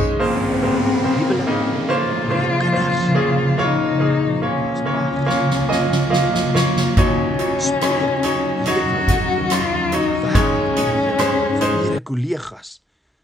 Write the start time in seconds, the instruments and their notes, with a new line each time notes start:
Already playing: ambient pad G#2 D#3 C#4 G#4, grand piano G#2 D#3 G#3 C#4 D#4 F4 C5 C#5
0.00 tambourine
0.20 grand piano A#2 C#3 F3 A#3 C5, ambient pad A#2 C#3 F3 C5, cello C4, downlifter
0.63 grand piano C#3 A#3 C5
1.04 grand piano C#3 A#3 C5
1.47 grand piano C#3 A#3 D#4
1.89 grand piano A#3 C#4 C5, cello F4
2.30 grand piano A#3 C#4 C5
2.72 grand piano A#3 C#4 C5
3.15 grand piano A#3 C#4 G#4
3.58 ambient pad C#2 C#3 A#3 F4, grand piano C#3 A#3 F4 C#5
3.63 cello D#4
4.00 grand piano A#3 F4 G#4
4.42 grand piano A#3 F4 C#5
4.47 cello C#4
4.85 grand piano A#3 F4 C#5
5.26 grand piano A#3 F4 C#5, snare
5.50 snare
5.69 grand piano A#3 F4 D#5 G#5, snare
5.92 snare
6.10 grand piano A#3 F4 D#5 F5, snare
6.34 grand piano D#5, snare
6.55 grand piano A#3 F4 C#5, snare
6.76 snare
6.97 ambient pad D#2 D#3 F#3 C#4, grand piano D#2 A#2 F#3 D#4 C#5, cello C#4, kick, closed hi-hat
7.39 grand piano F#3 D#4 C#5, closed hi-hat
7.81 grand piano F#3 D#4 C#5, cross-stick, closed hi-hat
8.23 grand piano F#3 D#4 C#5, closed hi-hat
8.66 grand piano F#3 D#4 C#5, cello F#4, closed hi-hat
9.08 grand piano F#3 D#4 F#4, kick, closed hi-hat
9.50 grand piano F#3 D#4 C#5, cello F4, cross-stick, closed hi-hat
9.92 grand piano F#3 D#4 C#5, cello D#4, closed hi-hat
10.33 ambient pad G#2 G#3 D#4, grand piano G#2 D#3 G#3 D#4 C#5, kick, closed hi-hat
10.38 cello C#4
10.76 grand piano G#3 D#4 C#5, closed hi-hat
11.18 grand piano G#3 D#4 C5, cross-stick, closed hi-hat
11.61 grand piano G#3 D#4 C5, closed hi-hat